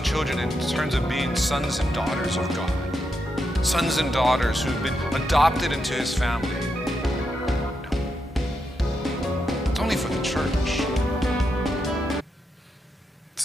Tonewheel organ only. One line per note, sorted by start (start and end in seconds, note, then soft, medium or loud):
0.05 0.89 F#3 soft
0.05 0.89 B3 soft
0.05 0.30 C#4 medium
0.05 0.90 D#4 medium
0.93 1.76 F3 medium
0.93 1.77 B3 soft
0.93 1.77 D#4 medium
0.93 1.23 F4 medium
1.23 1.38 G#4 medium
1.36 1.64 C#5 medium
1.65 1.81 C#5 medium
1.79 2.46 F#3 soft
1.79 2.46 C#4 medium
1.79 2.47 F4 medium
1.79 2.07 D#5 medium
2.08 2.24 C#5 medium
2.23 2.51 D#5 loud
2.54 2.94 A#4 medium
2.67 2.91 F#3 soft
2.67 2.92 C#4 soft
2.67 2.91 F4 soft
2.98 3.38 A#4 medium
3.42 4.04 F#4 medium
3.56 4.39 A#3 medium
3.56 4.40 C#4 soft
3.56 4.39 D#4 medium
4.26 4.42 F#4 medium
4.44 5.10 G3 medium
4.44 5.10 C#4 soft
4.44 5.11 F4 medium
4.44 4.71 G4 medium
4.69 4.88 A#4 medium
4.88 5.12 C#5 medium
5.13 5.31 D#5 medium
5.30 5.62 A#3 medium
5.30 5.62 B3 soft
5.30 5.62 F#4 medium
5.30 5.55 C#5 medium
5.57 5.73 B4 medium
5.75 5.99 D#5 medium
6.19 6.45 B4 medium
6.46 6.74 C#5 medium
6.76 7.03 D#5 loud
7.03 7.70 B3 medium
7.03 7.70 D#4 soft
7.03 7.70 F4 medium
7.03 7.19 B4 medium
7.19 7.34 C#5 medium
7.33 7.55 B4 medium
8.80 9.63 F3 medium
8.80 9.63 B3 medium
8.80 9.63 D#4 medium
9.65 10.49 F#3 medium
9.65 10.49 C4 soft
9.65 10.49 E4 medium
10.53 12.21 G3 medium
10.53 12.21 B3 medium
10.53 12.21 D4 medium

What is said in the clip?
children in terms of being sons and daughters of God, sons and daughters who've been adopted into his family. No. It's only for the church. It's